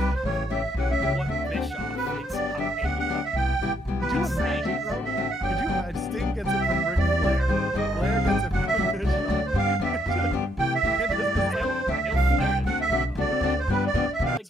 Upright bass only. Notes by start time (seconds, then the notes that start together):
Already playing: C2
0.23 A1
0.74 B1
1.00 C#2
1.26 D2
1.78 A1
2.30 G1
2.82 D2
3.33 C2
3.59 A1
3.85 B1
4.12 C2
4.37 D2
4.89 A1
5.41 G1
5.67 G1
5.93 A1
6.18 B1
6.44 C2
6.70 D2
6.96 E2
7.22 C2
7.48 G#1
7.74 G1
8.00 C2
8.25 G#1
8.51 F#1
8.66 muted upright bass stroke
8.77 A1
9.02 C2
9.17 muted upright bass stroke
9.28 D2
9.53 G2
9.80 E2
10.06 F2
10.31 G2
10.57 C3
10.83 A2
10.97 muted upright bass stroke
11.09 G2
11.35 F#2
11.60 F2
11.87 D2
12.12 C2
12.38 C2
12.64 D2
12.89 B1
13.15 C2
13.30 muted upright bass stroke
13.41 D2
13.67 G2
13.94 A2
14.07 muted upright bass stroke
14.19 B2